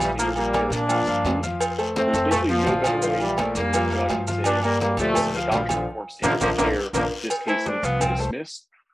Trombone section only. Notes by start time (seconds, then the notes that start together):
0.04 E3 G3
0.19 F3 A#3
0.37 G3 A#3
0.72 A#3 D4
1.97 A3 C4
2.32 F3 A3
2.50 D3 F3
2.85 D3 F3
3.22 E3 G3
3.40 F3 A3
3.57 G3 A#3
4.46 A#3 D4
4.64 G3 A#3
4.81 G3 A#3
4.99 F3 A3
5.52 D3 G3
5.71 D3 F3
6.24 D3 F3 A#3
6.41 D3 F3 A#3
6.59 D3 F3 A#3
6.95 D3 F3 A#3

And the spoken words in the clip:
standard of care endoscopy, there's basically no better way to go to a judge and say, you know, listen, the doctor performed standard of care. This case needs to be dismissed.